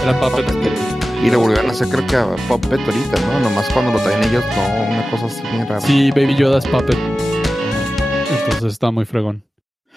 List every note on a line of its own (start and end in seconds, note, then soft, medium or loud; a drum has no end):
0.00 0.17 F#1 medium
0.00 0.44 F#3 medium
0.00 0.11 A3 medium
0.00 0.44 A3 medium
0.00 0.45 B3 medium
0.00 0.45 D4 medium
0.00 2.32 F#4 loud
0.00 0.45 A4 medium
0.00 0.51 B4 medium
0.00 2.32 F#5 loud
0.10 muted clean electric guitar stroke soft
0.22 0.44 C#2 medium
0.22 muted clean electric guitar stroke soft
0.22 open hi-hat medium
0.36 0.48 A3 soft
0.36 0.48 D4 medium
0.36 0.48 F#4 medium
0.36 0.48 B4 medium
0.36 closed hi-hat soft
0.47 0.71 D2 loud
0.47 2.58 F#3 medium
0.47 2.59 A3 medium
0.47 2.59 B3 medium
0.47 2.60 D4 medium
0.47 0.79 A4 loud
0.47 2.60 A4 medium
0.47 muted clean electric guitar stroke soft
0.47 kick loud
0.47 closed hi-hat medium
0.63 0.74 A3 medium
0.63 0.75 D4 medium
0.63 0.76 F#4 medium
0.63 0.77 B4 medium
0.76 0.89 A3 medium
0.76 0.89 D4 medium
0.76 0.90 F#4 medium
0.76 2.37 F#4 medium
0.76 0.89 B4 medium
0.76 open hi-hat medium
0.90 1.00 D2 medium
0.90 muted clean electric guitar stroke soft
0.90 closed hi-hat soft
1.02 1.24 B1 medium
1.02 muted clean electric guitar stroke soft
1.02 kick medium
1.02 snare loud
1.02 clap medium
1.02 closed hi-hat medium
1.17 1.29 A3 medium
1.17 1.29 D4 medium
1.17 1.30 F#4 medium
1.17 1.30 B4 medium
1.29 muted clean electric guitar stroke soft
1.29 open hi-hat medium
1.44 muted clean electric guitar stroke soft
1.44 closed hi-hat medium
1.56 1.72 A3 medium
1.56 1.70 D4 medium
1.56 1.69 F#4 medium
1.56 1.69 C#5 loud
1.56 kick loud
1.56 closed hi-hat medium
1.69 muted clean electric guitar stroke medium
1.82 2.11 F#2 medium
1.82 muted clean electric guitar stroke soft
1.82 open hi-hat medium
1.97 2.09 A3 medium
1.97 2.09 D4 medium
1.97 2.09 F#4 soft
1.97 2.08 B4 medium
1.97 closed hi-hat soft
2.09 2.32 F#1 medium
2.09 muted clean electric guitar stroke soft
2.09 kick loud
2.09 snare loud
2.09 clap loud
2.09 clap medium
2.09 closed hi-hat medium
2.24 muted clean electric guitar stroke soft
2.37 2.59 B1 medium
2.37 2.53 A3 medium
2.37 2.51 D4 medium
2.37 2.51 F#4 medium
2.37 2.50 B4 medium
2.37 open hi-hat medium
2.51 muted clean electric guitar stroke soft
2.51 closed hi-hat medium
2.62 2.85 C#2 loud
2.62 4.73 F3 medium
2.62 4.73 B3 medium
2.62 4.73 C#4 medium
2.62 4.74 D4 medium
2.62 6.61 G#4 loud
2.62 4.74 G#4 medium
2.62 6.61 G#5 loud
2.62 muted clean electric guitar stroke soft
2.62 kick loud
2.62 closed hi-hat medium
2.66 3.20 G#4 medium
2.78 2.89 G#3 medium
2.78 2.90 D4 medium
2.78 2.91 F4 medium
2.78 2.91 B4 medium
2.91 3.03 G#3 medium
2.91 3.04 D4 medium
2.91 3.04 F4 medium
2.91 3.04 B4 medium
2.91 open hi-hat medium
3.04 3.15 C#2 medium
3.04 muted clean electric guitar stroke soft
3.04 closed hi-hat soft
3.16 3.39 B1 loud
3.16 3.47 B4 medium
3.16 muted clean electric guitar stroke soft
3.16 kick loud
3.16 snare loud
3.16 clap medium
3.16 closed hi-hat medium
3.31 3.43 G#3 medium
3.31 3.44 D4 medium
3.31 3.44 F4 medium
3.31 3.44 B4 medium
3.43 3.74 C#5 medium
3.43 muted clean electric guitar stroke soft
3.43 open hi-hat medium
3.58 muted clean electric guitar stroke medium
3.58 closed hi-hat soft
3.70 3.87 G#3 medium
3.70 3.85 D4 medium
3.70 3.84 F4 medium
3.70 3.84 C#5 medium
3.70 4.27 D5 loud
3.70 kick loud
3.70 closed hi-hat medium
3.85 muted clean electric guitar stroke medium
3.97 4.19 G#2 medium
3.97 muted clean electric guitar stroke soft
3.97 open hi-hat medium
4.11 4.23 G#3 soft
4.11 4.24 D4 soft
4.11 4.23 F4 soft
4.11 4.23 B4 medium
4.11 closed hi-hat soft
4.23 4.51 G#1 medium
4.23 4.53 C#5 loud
4.23 muted clean electric guitar stroke soft
4.23 kick loud
4.23 snare loud
4.23 clap medium
4.23 closed hi-hat medium
4.38 muted clean electric guitar stroke soft
4.50 4.73 B1 medium
4.50 4.67 G#3 medium
4.50 4.65 D4 loud
4.50 4.65 F4 medium
4.50 4.64 B4 medium
4.50 5.05 F5 loud
4.50 open hi-hat medium
4.65 muted clean electric guitar stroke medium
4.65 closed hi-hat medium
4.76 4.84 D3 medium
4.76 6.61 B3 medium
4.76 6.61 C#4 medium
4.76 6.61 D4 medium
4.76 6.62 B4 medium
4.76 muted clean electric guitar stroke soft
4.83 6.64 F3 medium
4.91 5.03 G#3 medium
4.91 5.03 D4 medium
4.91 5.04 F4 medium
4.91 5.04 B4 medium
5.04 5.17 G#3 medium
5.04 5.17 D4 medium
5.04 5.17 F4 medium
5.04 5.17 B4 medium
5.18 muted clean electric guitar stroke soft
5.30 muted clean electric guitar stroke soft
5.45 5.56 G#3 medium
5.45 5.56 D4 medium
5.45 5.56 F4 medium
5.45 5.57 B4 medium
5.57 5.83 F#5 medium
5.57 muted clean electric guitar stroke soft
5.71 muted clean electric guitar stroke medium
5.84 6.01 G#3 medium
5.84 5.99 D4 medium
5.84 5.98 F4 medium
5.84 5.98 C#5 medium
5.84 6.10 F5 medium
5.84 snare medium
5.98 muted clean electric guitar stroke medium
6.11 6.36 C#5 medium
6.11 muted clean electric guitar stroke soft
6.11 high tom medium
6.25 6.36 G#3 soft
6.25 6.37 D4 soft
6.25 6.37 F4 soft
6.25 6.37 B4 soft
6.38 6.63 D5 medium
6.38 muted clean electric guitar stroke medium
6.38 mid tom medium
6.52 muted clean electric guitar stroke soft
6.52 mid tom medium
6.65 6.92 F3 medium
6.65 6.81 G#3 medium
6.65 6.92 B3 medium
6.65 6.90 C#4 medium
6.65 6.80 D4 medium
6.65 6.92 D4 medium
6.65 6.80 F4 medium
6.65 6.92 F4 medium
6.65 6.94 G#4 medium
6.65 6.79 B4 medium
6.65 6.90 C#5 medium
6.65 floor tom loud
6.79 muted clean electric guitar stroke soft
6.79 floor tom loud
6.90 7.14 A1 loud
6.90 8.61 F#3 medium
6.90 8.61 A3 medium
6.90 8.61 C#4 loud
6.90 8.61 C#4 medium
6.90 7.08 C#4 medium
6.90 8.61 E4 medium
6.90 7.07 F#4 loud
6.90 6.99 G#4 medium
6.90 7.47 A4 loud
6.90 7.06 A4 medium
6.90 8.61 C#5 loud
6.90 7.06 C#5 loud
6.90 kick loud
6.90 closed hi-hat medium
6.99 8.61 A4 medium
7.07 muted clean electric guitar stroke soft
7.19 7.52 A1 loud
7.19 muted clean electric guitar stroke soft
7.19 open hi-hat medium
7.32 7.43 C#4 medium
7.32 7.44 F#4 medium
7.32 7.44 A4 medium
7.32 7.44 C#5 medium
7.32 closed hi-hat soft
7.44 7.73 B4 loud
7.44 muted clean electric guitar stroke soft
7.44 kick loud
7.44 snare loud
7.44 clap medium
7.44 closed hi-hat medium
7.59 7.70 C#4 medium
7.59 7.70 F#4 medium
7.59 7.71 A4 medium
7.59 7.71 C#5 medium
7.71 7.94 B1 medium
7.71 7.98 C#5 loud
7.71 muted clean electric guitar stroke soft
7.71 open hi-hat medium
7.86 muted clean electric guitar stroke medium
7.86 closed hi-hat medium
7.98 8.20 C#2 loud
7.98 8.23 C#5 loud
7.98 muted clean electric guitar stroke soft
7.98 kick loud
7.98 closed hi-hat medium
8.12 8.23 C#4 medium
8.12 8.23 F#4 medium
8.12 8.24 A4 medium
8.12 8.25 C#5 medium
8.24 8.38 C#4 medium
8.24 8.38 F#4 medium
8.24 8.38 A4 medium
8.24 8.37 C#5 medium
8.24 8.53 D5 loud
8.24 open hi-hat medium
8.38 muted clean electric guitar stroke soft
8.38 closed hi-hat soft
8.51 8.61 A1 loud
8.51 8.61 C#5 loud
8.51 muted clean electric guitar stroke soft
8.51 kick loud
8.51 snare loud
8.51 clap medium
8.51 clap loud
8.51 closed hi-hat medium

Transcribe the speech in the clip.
Era Ah, Puppet. Puppet. de- de Y lo volvieron a hacer, creo que a Puppet ahorita, ¿no? Nomás cuando lo traen ellos, no, una cosa así bien rara. Sí, Baby Yoda es Puppet. Ajá. Entonces está muy fregón.